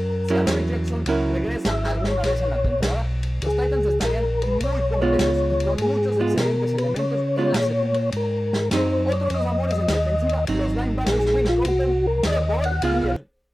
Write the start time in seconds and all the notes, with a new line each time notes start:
Already playing: F#2 A#4
0.28 F#3 C#4 E4 A#4, ride
0.47 E2, snare, hi-hat pedal, ride
0.88 ride
1.06 C#2 F#3 C#4 E4 A#4, ride
1.47 C#2
1.65 G#1 E5, snare, hi-hat pedal, ride
1.84 snare
2.04 snare
2.08 C#5
2.24 A#1, snare, ride
2.65 kick
2.82 B1, snare, hi-hat pedal, ride
3.23 ride
3.42 C#2, ride
3.46 G#4
4.00 A#1, snare, hi-hat pedal, ride
4.04 A#4
4.42 B4, ride
4.60 B1 C#5, ride
5.01 G#3 B3 F4 C#5
5.19 C#2, snare, hi-hat pedal, ride
5.60 ride
5.78 G#2 G#4, ride
6.20 G#3 B3 F4
6.37 B2 A#4, snare, hi-hat pedal, ride
6.78 B4, ride
6.96 C#3 C#5, ride
7.38 G#3 B3 F4 C#5
7.54 A#2, snare, hi-hat pedal, ride
7.94 ride
8.12 G#2, ride
8.17 A#4
8.53 snare
8.71 F#2 F#3 C4 D#4, snare, hi-hat pedal, ride
8.75 C5
9.12 C#5, ride
9.30 F2, ride
9.35 D#5
9.71 D#5, ride
9.88 D#2, snare, hi-hat pedal, ride
10.29 ride
10.47 G#1 F#3 C4 D#4, ride
11.06 A#1 G#4, snare, hi-hat pedal, ride
11.25 snare
11.45 snare
11.49 F4
11.65 C2 F#4, ride
12.07 A#4
12.23 D#2 D#5, snare, hi-hat pedal, ride
12.64 F#5, ride
12.82 C#2 B3 F4 G#4 F5, ride
13.03 B1